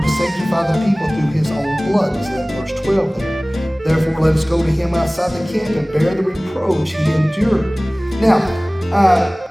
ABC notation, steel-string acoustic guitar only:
X:1
M:3/4
L:1/16
Q:"Swing" 1/4=171
K:Cmix
V:1 name="Steel-string acoustic guitar"
[D,A,CFA]2 z2 [D,A,CFA] z3 [D,A,CFA] z3 | [D,A,CFA]2 z2 [D,A,CFA] z3 [D,A,CFA] z3 | [D,F,=B,DG]2 z2 [D,F,B,DG] z3 [D,F,B,DG] z3 | [C,G,B,EG]2 z2 [C,G,B,EG] z3 [D,F,=B,DG] z3 |
[C,G,B,EG]2 z2 [C,G,B,EG] z3 [C,G,B,EG] z3 | [C,G,B,EG]2 z2 [C,G,B,EG] z3 [C,G,B,EG] z3 | [F,C_EA]2 z2 [F,CEA] z3 [F,CEA] z3 | [C,G,B,EG]2 z2 [C,G,B,EG] z3 [C,G,B,EG] z3 |
[F,C_EA]2 z2 [F,CEA] z3 [F,CEA] z3 |]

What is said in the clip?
to sanctify the people through his own blood. We see that verse 12 there. Therefore, let us go to him outside the camp and bear the reproach he endured. Now, uh,